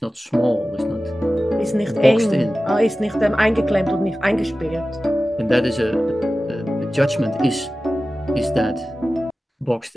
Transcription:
0.33 analog synth pad E2 E3 A4 D5, synth stab A3 D4 E4, marimba D5
0.78 synth stab A3 D4 E4, marimba C#5
1.21 synth stab A3 D4 E4, marimba B4
1.37 marimba A4
1.51 analog synth pad A2 G#4 C#5, synth stab A3 C#4 G#4, marimba C#5
1.96 synth stab A3 C#4 G#4, marimba C#5
2.26 marimba D5
2.55 marimba E5
2.69 analog synth pad D2 D3 F#4 C#5, synth stab C#4 D4 F#4, marimba F#5
3.14 synth stab C#4 D4 F#4, marimba E5
3.57 synth stab C#4 D4 F#4, marimba D5
3.73 marimba E5
3.86 analog synth pad C2 C3 E4 B4, synth stab B3 C4 E4, marimba F#5
4.31 synth stab B3 C4 E4
4.75 marimba E5
5.04 analog synth pad E2 E3 D4 A4, synth stab A3 D4 E4, marimba D5
5.49 synth stab A3 D4 E4, marimba C#5
5.92 synth stab A3 D4 E4, marimba B4
6.08 marimba A4
6.22 analog synth pad A2 C#4 G#4, synth stab A3 C#4 G#4, marimba C#5
6.67 synth stab A3 C#4 G#4, marimba C#5
6.96 marimba D5
7.26 marimba E5
7.39 analog synth pad D2 D3 F#4, synth stab C#4 D4 F#4, marimba F#5
7.84 synth stab C#4 D4 F#4, marimba E5
8.28 synth stab C#4 D4 F#4, marimba D5
8.43 marimba E5
8.57 analog synth pad C2 C3 B3 E4, synth stab B3 C4 E4, marimba F#5
9.02 synth stab B3 C4 E4
9.16 marimba E5

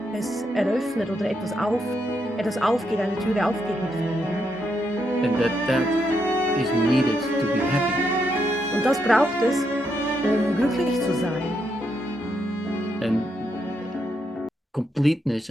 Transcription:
Already playing: grand piano E2 C#4 E4 G#4, cello A3, violin A4
0.23 cello B3, grand piano C#4 E4 G#4, violin B4
0.60 grand piano C#4 E4 G#4, cello C#4, violin C#5
0.97 grand piano G#2, cello G#3, violin G#4
1.32 grand piano G#3 D#4 G#4, cello A3, violin A4
1.70 grand piano G#3 D#4 G#4, cello B3, violin B4
2.08 grand piano G#3 D#4 G#4
2.25 cello A3, violin A4
2.42 cello G#3, grand piano G#3 D#4 G#4, violin G#4
2.79 cello F#3, grand piano G#3 D#4 G#4, violin F#4
3.15 grand piano B1, cello G#3, violin G#4
3.50 cello F#3, grand piano G#3 D#4 G#4, violin F#4
3.86 cello E3, grand piano G#3 D#4 G#4, violin E4
4.22 cello F#3, grand piano G#3 D#4 G#4, violin F#4
4.58 grand piano G#3 D#4 G#4, cello G#3, violin G#4
4.97 grand piano G#3 D#4 G#4, cello B3, violin B4
5.35 grand piano B1, cello D4, violin D5
5.71 grand piano G#3 D4 G#4, cello E4, violin E5
6.09 grand piano G#3 D4 G#4, cello F#4, violin F#5
6.48 grand piano G#3 D4 G#4
6.66 cello E4, violin E5
6.85 grand piano G#3 D4 G#4, cello D4, violin D5
7.22 grand piano G#3 D4 G#4, cello C#4, violin C#5
7.59 grand piano B1, cello F4, violin F5
7.96 grand piano G#3 C#4 F4, cello F#4, violin F#5
8.31 grand piano G#3 C#4 F4, cello G#4, violin G#5
8.73 grand piano G#3 C#4 F4
8.91 cello F#4, violin F#5
9.08 grand piano G#3 C#4 F4, cello F4, violin F5
9.47 grand piano G#3 C#4 F4, cello C#4, violin C#5
9.85 grand piano A1, cello D4, violin D5
10.23 grand piano A3 C#4 F#4, cello C#4, violin C#5
10.60 grand piano B1, cello B3, violin B4
11.00 grand piano A3 D4 F#4, cello C#4
11.09 cello B3
11.20 cello A3
11.32 cello B3
11.40 grand piano C#2, cello A3, violin A4
11.81 cello G#3, grand piano B3 D4 F4, violin G#4
12.21 grand piano F#2, cello G#3, violin G#4
12.65 grand piano A3 C#4 F#4
13.06 cello F#3, grand piano A3 C#4 F#4, violin F#4
13.53 grand piano A3 C#4 F#4
13.94 grand piano A3 C#4 F#4
14.35 grand piano A3 C#4 F#4

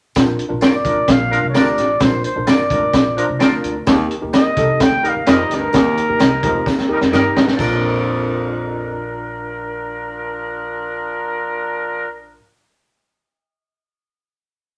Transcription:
0.15 upright bass A#1, tine electric piano D4 F4 A#4, kick, snare, closed hi-hat, tambourine
0.39 closed hi-hat
0.49 upright bass A#1, tine electric piano D4 F4 A#4
0.61 upright bass G1, clean electric guitar F4 A#4 D5, snare, closed hi-hat, tambourine
0.66 trumpet D5
0.84 upright bass A1, horn section F3 D4 A#4, tine electric piano D4 F4 A#4, kick, closed hi-hat
1.08 upright bass A#1, trumpet F5, kick, snare, closed hi-hat, tambourine
1.31 horn section F3 D4 A#4, tine electric piano D4 F4 A#4, closed hi-hat
1.43 upright bass C2
1.49 trumpet C#5
1.53 upright bass D2, horn section F3 D4 A#4, tine electric piano D4 F4 G4, clean electric guitar F4 A#4 D5, trumpet D5, snare, closed hi-hat, tambourine
1.77 upright bass A1, snare, closed hi-hat
2.00 upright bass A#1, tine electric piano D4 F4 A#4, trumpet C5, kick, snare, closed hi-hat, tambourine
2.24 trumpet C5, closed hi-hat
2.36 upright bass A#1, tine electric piano D4 F4 A#4
2.47 upright bass G1, clean electric guitar F4 A#4 D5, trumpet D5, snare, closed hi-hat, tambourine
2.70 upright bass A1, horn section F3 D4 A#4, tine electric piano D4 F4 A#4, kick, closed hi-hat
2.93 upright bass A#1, kick, snare, closed hi-hat, tambourine
3.16 horn section F3 D4 A#4, tine electric piano D4 F4 C5, closed hi-hat
3.29 upright bass C2
3.39 upright bass D2, horn section F3 D4 A#4, tine electric piano D4 F4 A#4, clean electric guitar F4 A#4 D5, snare, closed hi-hat, tambourine
3.64 upright bass D2, closed hi-hat
3.86 upright bass D#2, baritone saxophone D#2, tine electric piano D#4 G4 A#4, kick, snare, closed hi-hat, tambourine
4.11 closed hi-hat
4.22 upright bass D#2, tine electric piano D#4 G4 A#4
4.33 clean electric guitar G4 A#4 D#5, trumpet D#5, snare, closed hi-hat, tambourine
4.57 upright bass C2, horn section G3 D#4 A#4, tine electric piano D#4 G4 A4, kick, closed hi-hat
4.80 upright bass D2, trumpet G5, kick, snare, closed hi-hat, tambourine
5.03 horn section G3 D#4 A#4, tine electric piano D#4 G4 A#4, closed hi-hat
5.08 trumpet F5
5.15 upright bass D#2
5.26 upright bass F2, baritone saxophone F2, horn section G3 D#4 A#4, tine electric piano D#4 G4 A#4, clean electric guitar G4 A#4 D#5, snare, closed hi-hat, tambourine
5.31 trumpet D#5
5.50 upright bass D2, baritone saxophone G2, snare, closed hi-hat
5.55 trumpet A#4
5.73 baritone saxophone D#2, upright bass D#2, tine electric piano D#4 G4 A#4, kick, snare, closed hi-hat, tambourine
5.97 closed hi-hat
6.09 upright bass D#2, tine electric piano D#4 G4 A#4
6.19 upright bass C2, clean electric guitar G4 A#4 D#5, snare, closed hi-hat, tambourine
6.43 upright bass D2, baritone saxophone F2, horn section G3 D#4 A#4, tine electric piano D#4 G4 A#4, kick, closed hi-hat
6.66 upright bass D#2, kick, snare, tambourine
6.79 snare
6.89 horn section G3 D#4 A#4, tine electric piano D#4 G4 A#4
7.01 upright bass F2, snare
7.12 upright bass G2, horn section G3 D#4 A#4, tine electric piano D#4 F#4 A#4, clean electric guitar G4 A#4 D#5, snare, tambourine
7.17 tine electric piano G4
7.36 upright bass A1, baritone saxophone G2, clean electric guitar G4 A#4 D#5, snare
7.48 snare
7.57 upright bass A#1, baritone saxophone F2, horn section F3 D4, tine electric piano D4 F4, clean electric guitar F4 A#4, kick, crash, tambourine
7.61 horn section A#4, tine electric piano A#4, clean electric guitar D5

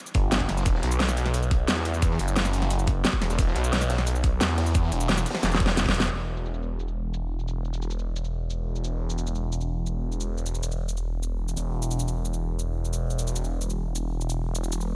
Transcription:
0.06 shaker
0.14 detuned saw bass G1, kick, closed hi-hat
0.31 snare, closed hi-hat, shaker
0.40 kick, snare
0.49 detuned saw bass F#1, snare, closed hi-hat
0.57 snare, closed hi-hat, shaker
0.66 detuned saw bass E1, kick, closed hi-hat, shaker
0.75 snare
0.83 detuned saw bass B1, snare, closed hi-hat
0.92 closed hi-hat, shaker
0.99 snare, closed hi-hat, open hi-hat, shaker
1.08 snare, closed hi-hat, shaker
1.17 closed hi-hat, shaker
1.26 snare, closed hi-hat
1.34 closed hi-hat, shaker
1.43 shaker
1.51 kick, closed hi-hat
1.68 detuned saw bass E2, snare, closed hi-hat, shaker
1.76 snare
1.85 closed hi-hat
1.94 shaker
2.02 kick, closed hi-hat, shaker
2.11 snare
2.19 detuned saw bass F#1, closed hi-hat, shaker
2.28 closed hi-hat, shaker
2.36 snare, closed hi-hat, shaker
2.45 snare, shaker
2.53 closed hi-hat, shaker
2.62 snare, closed hi-hat
2.71 closed hi-hat, shaker
2.79 shaker
2.87 kick, closed hi-hat
3.05 snare, closed hi-hat, shaker
3.13 kick, snare
3.22 detuned saw bass E1, snare, closed hi-hat
3.30 snare, closed hi-hat, shaker
3.39 detuned saw bass E1, kick, closed hi-hat, shaker
3.47 snare
3.55 detuned saw bass B1, snare, closed hi-hat
3.64 closed hi-hat, shaker
3.73 snare, closed hi-hat, open hi-hat, shaker
3.81 snare, closed hi-hat, shaker
3.89 snare, closed hi-hat, open hi-hat, shaker
3.98 snare, closed hi-hat
4.07 closed hi-hat, shaker
4.15 shaker
4.23 kick, closed hi-hat
4.40 detuned saw bass E2, snare, closed hi-hat, shaker
4.49 snare
4.58 snare, closed hi-hat, open hi-hat
4.66 shaker
4.74 kick, closed hi-hat, shaker
4.83 snare
4.92 detuned saw bass E1, closed hi-hat, shaker
5.01 closed hi-hat, shaker
5.09 snare, closed hi-hat, shaker
5.18 snare, shaker
5.26 closed hi-hat, open hi-hat, shaker
5.30 snare, open hi-hat
5.34 snare, closed hi-hat, open hi-hat
5.39 snare, open hi-hat
5.43 detuned saw bass E1, snare, closed hi-hat, shaker
5.52 snare, shaker
5.60 kick, closed hi-hat
5.66 snare
5.68 snare, closed hi-hat
5.77 snare, closed hi-hat, shaker
5.86 kick, snare, closed hi-hat
5.94 closed hi-hat
6.00 snare, closed hi-hat, shaker
6.03 snare
6.11 detuned saw bass E1, shaker
6.37 shaker
6.45 shaker
6.54 shaker
6.63 shaker
6.80 shaker
6.88 shaker
7.14 shaker
7.39 shaker
7.48 shaker
7.65 shaker
7.73 shaker
7.82 shaker
7.90 shaker
7.99 shaker
8.16 shaker
8.25 shaker
8.50 shaker
8.76 shaker
8.84 shaker
9.10 shaker
9.18 shaker
9.27 shaker
9.35 shaker
9.52 shaker
9.61 shaker
9.86 shaker
10.12 shaker
10.20 shaker
10.37 shaker
10.46 shaker
10.55 shaker
10.63 shaker
10.72 shaker
10.89 shaker
10.97 shaker
11.23 shaker
11.48 shaker
11.57 detuned saw bass E1, shaker
11.82 shaker
11.91 shaker
11.99 shaker
12.08 shaker
12.25 shaker
12.34 shaker
12.59 shaker
12.85 shaker
12.93 shaker
13.10 shaker
13.19 shaker
13.27 shaker
13.36 shaker
13.44 shaker
13.61 shaker
13.70 shaker
13.95 shaker
14.21 shaker
14.30 shaker
14.55 shaker
14.64 shaker
14.72 shaker
14.81 shaker

